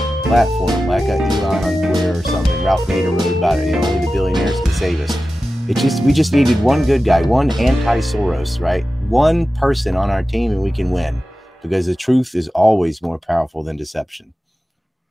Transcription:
0.00 0.20 D2 medium
0.00 0.26 C5 loud
0.23 0.35 C2 medium
0.23 0.35 D3 medium
0.23 0.35 A3 medium
0.23 0.36 C4 medium
0.23 0.36 F4 medium
0.23 0.69 A4 medium
0.23 open hi-hat soft
0.35 0.95 A1 medium
0.35 kick soft
0.35 open hi-hat soft
0.67 0.86 D3 medium
0.67 0.86 A3 medium
0.67 0.86 C4 medium
0.67 1.01 F4 medium
0.67 0.87 F4 medium
0.67 snare medium
0.67 closed hi-hat soft
0.98 1.38 C2 medium
0.98 1.53 G4 medium
0.98 kick soft
0.98 open hi-hat soft
1.20 1.49 A#3 medium
1.20 1.49 D#4 medium
1.20 1.50 G4 medium
1.30 snare medium
1.30 closed hi-hat medium
1.41 1.51 D#2 medium
1.50 1.61 F#2 medium
1.50 1.62 F3 medium
1.50 1.62 A3 medium
1.50 1.57 D#4 medium
1.50 1.62 D#4 medium
1.50 1.62 G4 medium
1.50 open hi-hat soft
1.61 2.22 F2 medium
1.61 2.11 D#4 medium
1.61 kick soft
1.61 open hi-hat soft
1.83 1.93 F3 medium
1.83 1.93 A3 medium
1.83 1.93 D#4 medium
1.83 1.94 G4 medium
1.94 snare medium
1.94 closed hi-hat medium
2.14 open hi-hat soft
2.25 2.85 A#1 medium
2.25 2.44 A#3 medium
2.25 2.44 D4 medium
2.25 2.45 A4 medium
2.25 2.45 C5 medium
2.25 2.27 C#5 medium
2.25 2.36 D5 loud
2.25 kick soft
2.25 open hi-hat soft
2.45 2.78 C5 medium
2.45 kick medium
2.45 ride medium
2.77 2.83 A#4 medium
2.77 open hi-hat soft
2.88 3.48 F2 medium
2.88 3.07 A#3 medium
2.88 3.07 D4 medium
2.88 3.07 A4 medium
2.88 3.10 A#4 medium
2.88 3.07 C5 medium
2.88 kick soft
2.88 open hi-hat soft
3.12 3.21 G4 medium
3.19 snare medium
3.19 closed hi-hat medium
3.24 3.42 A4 medium
3.44 3.54 G4 medium
3.51 4.11 D2 medium
3.51 3.73 D#4 medium
3.51 kick soft
3.51 open hi-hat soft
3.73 3.83 A#3 medium
3.73 3.83 D4 medium
3.73 4.06 F4 medium
3.73 3.83 A4 medium
3.73 3.83 C5 medium
3.82 snare medium
3.82 closed hi-hat soft
4.02 open hi-hat soft
4.07 4.64 A#4 medium
4.13 4.62 A#1 medium
4.34 4.46 G#3 medium
4.34 4.46 D4 medium
4.34 4.46 F4 medium
4.34 snare medium
4.46 snare medium
4.65 4.77 E2 medium
4.65 kick medium
4.65 crash medium
4.77 5.38 D#2 medium
4.77 kick soft
5.09 snare medium
5.09 closed hi-hat medium
5.29 open hi-hat soft
5.42 6.06 A#2 medium
5.42 kick soft
5.42 open hi-hat soft
5.75 6.10 D#3 medium
5.75 6.10 G3 medium
5.75 6.10 C4 medium
5.75 6.10 F4 medium
5.75 snare medium
5.75 closed hi-hat soft
5.97 open hi-hat soft
6.09 6.43 F2 medium
6.09 kick soft
6.09 open hi-hat soft
6.33 6.67 F3 soft
6.33 6.67 D#4 medium
6.33 6.67 A4 medium
6.33 6.67 D5 medium
6.45 6.80 E2 medium
6.45 snare medium
6.45 closed hi-hat medium
6.68 6.82 F3 medium
6.68 6.82 D#4 medium
6.68 6.82 A4 medium
6.68 6.83 D5 medium
6.68 open hi-hat soft
6.83 7.63 C2 medium
6.83 kick soft
6.83 open hi-hat soft
7.09 7.22 F3 medium
7.09 7.22 D#4 medium
7.09 7.23 A4 medium
7.09 7.23 D5 medium
7.23 mid tom soft
7.49 snare medium
7.60 11.18 A#3 soft
7.66 11.20 A#1 medium
7.66 kick soft
7.66 crash medium
7.70 11.29 D4 medium
7.78 11.36 A4 medium
7.85 11.43 C5 medium
7.94 cymbal swell soft

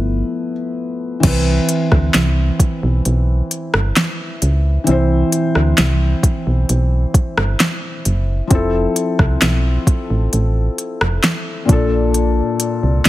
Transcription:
0.00 0.23 G1 loud
0.00 1.19 F3 medium
0.00 1.20 A3 medium
0.00 1.20 B3 medium
0.00 1.20 E4 medium
0.00 0.51 B4 medium
1.20 1.60 C2 loud
1.20 4.81 E3 medium
1.20 4.83 C4 medium
1.20 kick loud
1.20 closed hi-hat medium
1.20 crash medium
1.25 4.84 E4 medium
1.25 4.85 B4 medium
1.69 closed hi-hat medium
1.92 2.10 D2 medium
1.92 kick medium
1.92 cross-stick medium
2.14 2.51 C2 loud
2.14 snare loud
2.14 closed hi-hat medium
2.60 kick medium
2.60 closed hi-hat medium
2.83 3.01 B1 loud
3.05 3.42 B1 loud
3.05 closed hi-hat medium
3.51 closed hi-hat medium
3.74 3.92 G1 medium
3.74 cross-stick loud
3.96 snare loud
3.96 closed hi-hat medium
4.42 4.78 C#2 medium
4.42 closed hi-hat medium
4.84 8.45 E3 medium
4.84 8.46 C4 medium
4.84 closed hi-hat medium
4.88 5.24 C2 loud
4.88 8.48 E4 medium
4.88 8.49 C5 medium
5.32 closed hi-hat medium
5.55 5.74 D2 medium
5.55 cross-stick medium
5.78 6.15 C2 loud
5.78 snare loud
5.78 closed hi-hat medium
6.23 kick medium
6.23 closed hi-hat medium
6.47 6.65 B1 medium
6.69 7.06 B1 loud
6.69 closed hi-hat medium
7.14 kick loud
7.14 closed hi-hat medium
7.38 7.56 G1 medium
7.38 cross-stick loud
7.60 snare loud
7.60 closed hi-hat medium
8.05 8.42 F#1 medium
8.05 closed hi-hat medium
8.47 8.87 F1 loud
8.47 11.63 F3 medium
8.47 11.65 C4 medium
8.47 kick loud
8.47 closed hi-hat medium
8.52 11.66 E4 medium
8.52 11.67 A4 medium
8.96 closed hi-hat medium
9.19 9.37 C2 medium
9.19 kick medium
9.19 cross-stick medium
9.42 9.78 B1 medium
9.42 snare loud
9.42 closed hi-hat medium
9.87 kick medium
9.87 closed hi-hat medium
10.10 10.28 A1 medium
10.33 10.69 A1 loud
10.33 closed hi-hat medium
10.78 closed hi-hat medium
11.01 11.19 F1 medium
11.01 cross-stick loud
11.24 snare loud
11.24 closed hi-hat medium
11.65 12.41 A#1 loud
11.65 13.08 A#2 medium
11.65 13.08 A#3 medium
11.65 kick loud
11.65 closed hi-hat medium
11.70 13.08 D4 medium
11.70 13.08 A4 medium
12.14 closed hi-hat medium
12.60 closed hi-hat medium
12.83 13.01 C2 medium

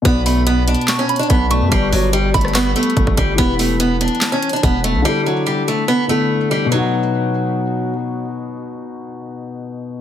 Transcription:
0.02 0.75 B1 loud
0.02 1.46 B2 medium
0.02 1.47 B3 medium
0.02 0.21 B3 loud
0.02 kick loud
0.02 closed hi-hat medium
0.06 1.49 F#4 medium
0.06 1.50 D5 medium
0.26 0.42 A3 medium
0.26 0.85 B5 medium
0.26 open hi-hat medium
0.47 0.62 B3 loud
0.47 closed hi-hat medium
0.68 0.97 D4 medium
0.68 closed hi-hat medium
0.74 closed hi-hat medium
0.81 closed hi-hat soft
0.88 1.08 C#6 medium
0.88 snare loud
0.88 clap loud
0.88 closed hi-hat medium
0.99 1.15 C#4 medium
1.09 1.49 B5 medium
1.09 closed hi-hat medium
1.16 1.27 D4 medium
1.16 closed hi-hat medium
1.23 closed hi-hat soft
1.30 1.63 B1 loud
1.30 1.46 B3 medium
1.30 kick loud
1.30 closed hi-hat medium
1.49 1.71 B2 medium
1.49 1.66 A3 medium
1.49 1.72 B3 soft
1.49 1.72 F#4 soft
1.49 1.73 D5 medium
1.49 1.71 C#6 medium
1.49 closed hi-hat medium
1.61 1.71 F#2 loud
1.69 1.92 G1 loud
1.69 3.34 G3 medium
1.69 1.87 G3 loud
1.69 3.35 G4 medium
1.69 kick loud
1.69 closed hi-hat medium
1.73 3.36 B4 medium
1.73 3.37 D5 medium
1.93 2.33 G1 loud
1.93 2.08 F#3 medium
1.93 open hi-hat medium
2.13 2.29 G3 medium
2.13 closed hi-hat loud
2.34 2.74 G1 loud
2.34 2.50 A3 medium
2.34 2.54 B5 medium
2.34 kick loud
2.34 closed hi-hat medium
2.41 cross-stick loud
2.41 closed hi-hat medium
2.48 closed hi-hat soft
2.55 2.71 B3 loud
2.55 2.94 C#6 medium
2.55 snare loud
2.55 clap loud
2.55 closed hi-hat medium
2.76 3.15 A3 medium
2.76 closed hi-hat medium
2.83 closed hi-hat medium
2.90 closed hi-hat soft
2.97 3.06 G1 loud
2.97 kick loud
2.97 closed hi-hat medium
3.07 3.17 G1 loud
3.07 kick medium
3.17 3.38 G1 loud
3.17 3.33 G3 medium
3.17 kick medium
3.17 closed hi-hat medium
3.35 4.08 E1 loud
3.35 5.00 E3 medium
3.35 3.54 B3 loud
3.35 5.01 E4 medium
3.35 kick loud
3.35 closed hi-hat medium
3.40 5.02 G4 medium
3.40 5.03 B4 medium
3.59 3.75 A3 medium
3.59 open hi-hat medium
3.80 3.96 B3 medium
3.80 closed hi-hat loud
4.01 4.30 D4 medium
4.01 closed hi-hat medium
4.08 closed hi-hat medium
4.15 closed hi-hat soft
4.21 snare loud
4.21 clap loud
4.21 closed hi-hat medium
4.32 4.48 C#4 medium
4.43 closed hi-hat medium
4.49 4.61 D4 medium
4.49 closed hi-hat medium
4.56 closed hi-hat soft
4.63 4.96 E1 loud
4.63 4.79 B3 medium
4.63 kick loud
4.63 closed hi-hat medium
4.84 5.00 A3 medium
4.84 closed hi-hat medium
4.95 5.05 B1 loud
5.02 6.06 D3 medium
5.02 5.21 G3 loud
5.02 6.07 D4 medium
5.06 6.08 E4 medium
5.06 6.09 A4 medium
5.26 5.42 F#3 medium
5.46 5.62 G3 medium
5.68 5.84 A3 medium
5.88 6.04 B3 medium
6.08 6.71 D3 medium
6.08 6.48 A3 medium
6.08 6.71 D4 soft
6.08 6.72 E4 soft
6.08 6.73 A4 medium
6.51 6.67 G3 medium
6.65 10.01 B2 medium
6.70 7.93 F#3 medium
6.70 10.01 B3 medium
6.74 10.01 D#4 medium
6.78 10.01 F#4 medium

